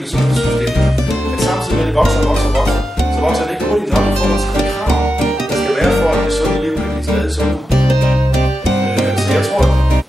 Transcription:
0.12 upright bass C2, steel-string acoustic guitar C3 G3 A#3 D#4 G4
0.18 steel-string acoustic guitar A4
0.30 steel-string acoustic guitar A#3 D#4 G4
0.36 steel-string acoustic guitar A#4
0.43 upright bass A#1, steel-string acoustic guitar C3 G3 A#3 D#4 G4
0.67 steel-string acoustic guitar D#5
0.74 upright bass C2, steel-string acoustic guitar C3 G3 A#3 D#4 G4
0.98 steel-string acoustic guitar D5
1.07 upright bass D2, steel-string acoustic guitar D3 A3 C4 F#4 A4 C5
1.25 steel-string acoustic guitar C4 F#4 A4
1.38 upright bass A#1, steel-string acoustic guitar D3 A3 C4 F#4 A4
1.69 upright bass A1, steel-string acoustic guitar D3 A3 C4 F#4 A4
2.01 upright bass G1, steel-string acoustic guitar D3 F3 A#3 D4 G4 A#4
2.20 steel-string acoustic guitar A#3 D4 G4 C5
2.34 steel-string acoustic guitar D3 F3 A#3 D4 G4 D5
2.55 steel-string acoustic guitar D#5
2.65 steel-string acoustic guitar D3 F3 A#3 D4 G4 F5
2.97 upright bass D2, steel-string acoustic guitar D3 A3 C4 F#4 A4 F#5
3.16 steel-string acoustic guitar C4 F#4 A4
3.28 steel-string acoustic guitar D3 A3 C4 F#4 A4
3.60 steel-string acoustic guitar D3 A3 C4 F#4 A4
3.91 upright bass G1, steel-string acoustic guitar D3 G3 A#3 D4 G4, violin G4
3.96 steel-string acoustic guitar D5
4.11 violin G4
4.16 steel-string acoustic guitar C5
4.23 steel-string acoustic guitar D3 G3 A#3 D4 G4
4.54 steel-string acoustic guitar D3 G3 A#3 D4 G4, violin G4
4.59 steel-string acoustic guitar D5
4.86 upright bass D2, steel-string acoustic guitar D3 G3 A#3 D4 G4 F#5, violin A#4
5.18 steel-string acoustic guitar D3 G3 A#3 D4 G4 G5, violin A#4
5.38 violin G4, steel-string acoustic guitar D#5
5.49 steel-string acoustic guitar D3 G3 A#3 D4 G4 D5, violin G4
5.81 upright bass G1, steel-string acoustic guitar D3 G3 A#3 D4 G4 A#4, violin D4
6.12 steel-string acoustic guitar D3 G3 A#3 D4 G4
6.45 steel-string acoustic guitar D3 G3 A#3 D4 G4
6.75 upright bass D2, steel-string acoustic guitar D3 G3 A#3 D4 G4
7.07 steel-string acoustic guitar D3 G3 A#3 D4 G4
7.40 steel-string acoustic guitar D3 G3 A#3 D4 G4
7.69 upright bass C2, steel-string acoustic guitar C3 G3 C4 D#4 G4 D5, violin G4
7.90 violin D#4, steel-string acoustic guitar C5
8.01 steel-string acoustic guitar C3 G3 C4 D#4 G4
8.33 steel-string acoustic guitar C3 G3 C4 D#4 G4 D5, violin G4
8.64 upright bass G2, steel-string acoustic guitar C3 G3 C4 D#4 G4 F#5, violin C5
8.96 steel-string acoustic guitar C3 G3 C4 D#4 G4 G5, violin C5
9.15 violin G4, steel-string acoustic guitar D#5
9.27 steel-string acoustic guitar C3 G3 C4 D#4 G4 D5, violin G4
9.58 upright bass C2, steel-string acoustic guitar C3 G3 C4 D#4 G4, violin D#4
9.62 steel-string acoustic guitar C5
9.90 steel-string acoustic guitar C3 G3 C4 D#4 G4

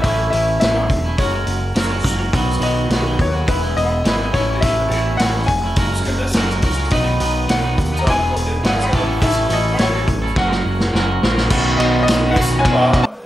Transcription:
0.02 picked electric bass A1, clean electric guitar A2 E3 A3 C#4 E4, upright piano E5, kick, open hi-hat
0.30 picked electric bass A1, clean electric guitar E3 A3 C#4 E4, upright piano E5, open hi-hat
0.60 picked electric bass A1, clean electric guitar A2 E3 A3 C#4, upright piano E5, snare, open hi-hat
0.64 clean electric guitar E4
0.75 clean electric guitar A3 C#4 E4
0.90 picked electric bass E1, muted clean electric guitar stroke, kick, open hi-hat
1.04 clean electric guitar A3 C#4 E4
1.17 picked electric bass F#1, clean electric guitar F#3 G#3 C#4 F#4 A#4, upright piano C#5, kick, open hi-hat
1.32 clean electric guitar C#4 F#4 A#4
1.47 picked electric bass F#1, open hi-hat
1.75 picked electric bass F#1, clean electric guitar F#3 G#3 C#4 F#4 A#4, snare, open hi-hat
1.89 clean electric guitar C#4 F#4 A#4
2.03 picked electric bass F#1, clean electric guitar G#3 C#4 F#4 A#4, kick, open hi-hat
2.19 clean electric guitar C#4 F#4 A#4
2.33 picked electric bass B1, clean electric guitar B2 D#3 F#3 B3 F#4, kick, open hi-hat
2.60 picked electric bass B1, clean electric guitar D#3 F#3 B3 F#4, upright piano D#5, open hi-hat
2.90 picked electric bass B1, clean electric guitar B2 D#3 F#3 B3 F#4, snare, open hi-hat
3.05 clean electric guitar F#3 B3 F#4
3.19 picked electric bass D#2, upright piano C#5, muted clean electric guitar stroke, kick, open hi-hat
3.32 clean electric guitar F#3 B3 F#4
3.47 picked electric bass E1, clean electric guitar E3 G#3 B3 E4, upright piano B4, kick, open hi-hat
3.61 clean electric guitar G#3 B3 E4
3.76 picked electric bass E1, upright piano D#5, open hi-hat
4.04 picked electric bass G#1, clean electric guitar E3 G#3 B3 E4, snare, open hi-hat
4.18 clean electric guitar G#3 B3 E4
4.33 picked electric bass A1, clean electric guitar A2 E3 A3 C#4 E4, upright piano C#5, kick, open hi-hat
4.48 clean electric guitar A3 C#4 E4
4.61 picked electric bass A1, clean electric guitar A2 E3 A3 C#4, upright piano E5, kick, open hi-hat
4.65 clean electric guitar E4
4.90 picked electric bass A1, clean electric guitar E3 A3 C#4 E4, open hi-hat
5.17 picked electric bass A1, clean electric guitar A2 E3 A3 C#4, upright piano F#5, snare, open hi-hat
5.22 clean electric guitar E4
5.35 clean electric guitar A3 C#4 E4
5.46 picked electric bass F1, upright piano G#5, muted clean electric guitar stroke, kick, open hi-hat
5.64 clean electric guitar A3 C#4 E4
5.76 picked electric bass F#1, clean electric guitar F#3 G#3 C#4 F#4 A#4, kick, open hi-hat
5.92 clean electric guitar C#4 F#4 A#4
6.05 picked electric bass F#1, open hi-hat
6.33 picked electric bass F#1, clean electric guitar F#3 G#3 C#4 F#4 A#4, snare, open hi-hat
6.49 clean electric guitar C#4 F#4 A#4
6.62 picked electric bass C#2, clean electric guitar G#3 C#4 F#4 A#4, kick, open hi-hat
6.77 clean electric guitar C#4 F#4 A#4
6.90 picked electric bass B1, clean electric guitar B2 D#3 F#3 B3 D#4 B4, upright piano D#5, kick, open hi-hat
7.20 picked electric bass B1, clean electric guitar F#3 B3 D#4 B4, open hi-hat
7.48 picked electric bass B1, clean electric guitar B2 D#3 F#3 B3 D#4 B4, upright piano F#5, snare, open hi-hat
7.64 clean electric guitar F#3 B3 D#4 B4
7.78 picked electric bass D#2, muted clean electric guitar stroke, kick, open hi-hat
7.92 clean electric guitar F#3 B3 D#4 B4
7.99 upright piano A#5
8.07 picked electric bass E1, clean electric guitar E3 G#3 B3 E4 G#4, upright piano G#5, kick, open hi-hat
8.21 clean electric guitar B3 E4 G#4
8.35 picked electric bass E1, open hi-hat
8.63 picked electric bass G#1, clean electric guitar E3 G#3 B3 E4 G#4, upright piano F#5, snare, open hi-hat
8.80 clean electric guitar B3 E4 G#4
8.93 picked electric bass A1, clean electric guitar A2 E3 A3 C#4 E4 A4, kick, open hi-hat
9.07 clean electric guitar A3 C#4 E4 A4
9.21 picked electric bass A1, clean electric guitar A2 E3 A3 C#4 E4 A4, upright piano E5, kick, open hi-hat
9.49 picked electric bass A1, clean electric guitar A3 C#4 E4 A4, upright piano D#5, open hi-hat
9.78 picked electric bass A1, clean electric guitar A2 E3 A3 C#4 E4 A4, upright piano C#5, snare, open hi-hat
9.94 clean electric guitar A3 C#4 E4 A4
10.07 picked electric bass A1, muted clean electric guitar stroke, kick, open hi-hat
10.22 clean electric guitar A3 C#4 E4 A4
10.36 picked electric bass F#1, clean electric guitar F#3 G#3 C#4 F#4 A#4, upright piano F#5, kick, snare
10.51 clean electric guitar C#4 F#4 A#4, snare
10.65 picked electric bass F#1
10.80 snare
10.93 picked electric bass F#1, clean electric guitar F#3 G#3 C#4 F#4 A#4, snare
11.08 clean electric guitar C#4 F#4 A#4
11.22 picked electric bass A#1, clean electric guitar G#3 C#4 F#4 A#4, snare
11.36 clean electric guitar C#4 F#4 A#4, snare
11.50 picked electric bass B1, clean electric guitar B2 D#3 B3 C#4 F#4, kick, crash
11.77 picked electric bass B1, clean electric guitar B2 D#3 B3 C#4 F#4, upright piano D#5, ride
12.03 upright piano D#5
12.07 picked electric bass B1, clean electric guitar B2 D#3 B3 C#4 F#4, snare, ride
12.31 upright piano F#5
12.35 picked electric bass B1, clean electric guitar B2 D#3 B3 C#4 F#4, kick, ride
12.59 upright piano G#5
12.64 clean electric guitar B2 D#3 B3 C#4 F#4, picked electric bass B2, kick, ride
12.93 clean electric guitar B2 D#3 B3 C#4 F#4, kick, ride

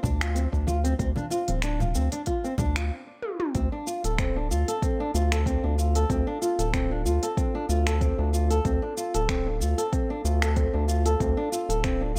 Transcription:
0.03 analog synth bass D2, nylon-string guitar D4, kick, muted conga, low conga, shaker
0.21 nylon-string guitar F4, finger snap, open hi-hat, shaker
0.35 nylon-string guitar C4, open hi-hat, shaker
0.52 analog synth bass D2, nylon-string guitar D4, kick, shaker
0.67 nylon-string guitar F4, muted conga, high conga, shaker
0.84 nylon-string guitar C4, open hi-hat, shaker
0.99 analog synth bass D2, nylon-string guitar C4, kick, open hi-hat, shaker
1.16 nylon-string guitar D4, high conga, low conga, shaker
1.30 nylon-string guitar F4, muted conga, shaker
1.48 analog synth bass D1, nylon-string guitar C4, open hi-hat, high conga, shaker
1.62 nylon-string guitar D4, finger snap, open hi-hat, shaker
1.80 nylon-string guitar F4, high conga, low conga, shaker
1.95 analog synth bass D2, nylon-string guitar C4, shaker
2.12 nylon-string guitar D4, open hi-hat, muted conga, shaker
2.26 nylon-string guitar F4, kick, open hi-hat, shaker
2.44 nylon-string guitar C4, shaker
2.58 analog synth bass D2, nylon-string guitar D4, kick, muted conga, low conga, shaker
2.76 nylon-string guitar F4, finger snap, open hi-hat, shaker
3.22 high tom
3.40 mid tom
3.55 analog synth bass D2, nylon-string guitar C4, kick, open hi-hat, shaker
3.72 nylon-string guitar D4
3.87 nylon-string guitar F4, shaker
4.04 analog synth bass D1, nylon-string guitar A4, open hi-hat, shaker
4.18 nylon-string guitar C4, finger snap, kick, open hi-hat, shaker
4.36 nylon-string guitar D4
4.51 analog synth bass D2, nylon-string guitar F4, shaker
4.68 nylon-string guitar A4, open hi-hat, shaker
4.82 nylon-string guitar C4, kick, open hi-hat, shaker
5.00 nylon-string guitar D4
5.14 analog synth bass D2, nylon-string guitar F4, shaker
5.32 nylon-string guitar A4, finger snap, open hi-hat, shaker
5.46 nylon-string guitar C4, kick, open hi-hat, shaker
5.64 analog synth bass D2, nylon-string guitar D4
5.78 nylon-string guitar F4, shaker
5.95 nylon-string guitar A4, open hi-hat, shaker
6.10 analog synth bass D2, nylon-string guitar C4, kick, open hi-hat, shaker
6.27 nylon-string guitar D4
6.42 nylon-string guitar F4, shaker
6.59 analog synth bass D1, nylon-string guitar A4, open hi-hat, shaker
6.73 nylon-string guitar C4, finger snap, kick, open hi-hat, shaker
6.91 nylon-string guitar D4
7.05 analog synth bass D2, nylon-string guitar F4, shaker
7.23 nylon-string guitar A4, open hi-hat, shaker
7.37 nylon-string guitar C4, kick, open hi-hat, shaker
7.55 nylon-string guitar D4
7.69 analog synth bass D2, nylon-string guitar F4, shaker
7.87 nylon-string guitar A4, finger snap, open hi-hat, shaker
8.01 nylon-string guitar C4, kick, open hi-hat, shaker
8.18 analog synth bass D2, nylon-string guitar D4
8.33 nylon-string guitar F4, shaker
8.50 nylon-string guitar A4, open hi-hat, shaker
8.65 analog synth bass D2, nylon-string guitar C4, kick, open hi-hat, shaker
8.82 nylon-string guitar D4
8.97 nylon-string guitar F4, shaker
9.14 analog synth bass D1, nylon-string guitar A4, open hi-hat, shaker
9.29 nylon-string guitar C4, finger snap, kick, open hi-hat, shaker
9.46 nylon-string guitar D4
9.60 analog synth bass D2, nylon-string guitar F4, shaker
9.78 nylon-string guitar A4, open hi-hat, shaker
9.92 nylon-string guitar C4, kick, open hi-hat, shaker
10.10 nylon-string guitar D4
10.25 analog synth bass D2, nylon-string guitar F4, shaker
10.42 nylon-string guitar A4, finger snap, open hi-hat, shaker
10.56 nylon-string guitar C4, kick, open hi-hat, shaker
10.73 analog synth bass D2, nylon-string guitar D4
10.88 nylon-string guitar F4, shaker
11.06 nylon-string guitar A4, open hi-hat, shaker
11.20 analog synth bass D2, nylon-string guitar C4, kick, open hi-hat, shaker
11.37 nylon-string guitar D4
11.52 nylon-string guitar F4, shaker
11.69 analog synth bass D1, nylon-string guitar A4, open hi-hat, shaker
11.83 nylon-string guitar C4, finger snap, kick, open hi-hat, shaker
12.01 nylon-string guitar D4
12.15 nylon-string guitar F4

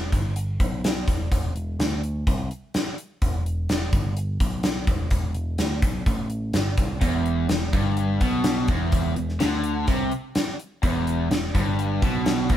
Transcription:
Already playing: picked electric bass E1
0.12 picked electric bass G1, kick, closed hi-hat
0.36 closed hi-hat
0.60 picked electric bass B1, kick, closed hi-hat
0.84 snare, closed hi-hat
1.08 picked electric bass E1, kick, closed hi-hat
1.32 kick, closed hi-hat
1.55 picked electric bass E1, closed hi-hat
1.79 picked electric bass D2, snare, closed hi-hat
2.04 closed hi-hat
2.27 picked electric bass C2, kick, closed hi-hat
2.51 closed hi-hat
2.74 snare, closed hi-hat
2.98 closed hi-hat
3.22 picked electric bass E1, kick, closed hi-hat
3.46 closed hi-hat
3.69 picked electric bass E1, snare, closed hi-hat
3.93 picked electric bass G1, kick, closed hi-hat
4.17 closed hi-hat
4.40 picked electric bass B1, kick, closed hi-hat
4.63 snare, closed hi-hat
4.87 picked electric bass E1, kick, closed hi-hat
5.11 kick, closed hi-hat
5.35 picked electric bass E1, closed hi-hat
5.58 picked electric bass D2, snare, closed hi-hat
5.82 picked electric bass B1, kick, closed hi-hat
6.06 picked electric bass A1, kick, closed hi-hat
6.30 closed hi-hat
6.53 picked electric bass G1, snare, closed hi-hat
6.77 picked electric bass C2, kick, closed hi-hat
7.01 picked electric bass E1, overdriven electric guitar E2, kick, closed hi-hat
7.26 closed hi-hat
7.49 picked electric bass E1, overdriven electric guitar E2, snare, closed hi-hat
7.73 picked electric bass G1, overdriven electric guitar G2, kick, closed hi-hat
7.97 closed hi-hat
8.21 picked electric bass B1, overdriven electric guitar B2, kick, closed hi-hat
8.44 snare, closed hi-hat
8.68 picked electric bass E1, overdriven electric guitar E2, kick, closed hi-hat
8.92 kick, closed hi-hat
9.16 picked electric bass E1, overdriven electric guitar E2, closed hi-hat
9.29 snare
9.40 picked electric bass D2, overdriven electric guitar D3, snare, closed hi-hat
9.64 closed hi-hat
9.87 picked electric bass C2, overdriven electric guitar C3, kick, closed hi-hat
10.11 closed hi-hat
10.35 snare, closed hi-hat
10.59 closed hi-hat
10.83 picked electric bass E1, overdriven electric guitar E2, kick, closed hi-hat
11.07 closed hi-hat
11.31 picked electric bass E1, overdriven electric guitar E2, snare, closed hi-hat
11.55 picked electric bass G1, overdriven electric guitar G2, kick, closed hi-hat
11.79 closed hi-hat
12.02 picked electric bass B1, overdriven electric guitar B2, kick, closed hi-hat
12.26 snare, closed hi-hat
12.49 picked electric bass E1, overdriven electric guitar E2, kick, closed hi-hat

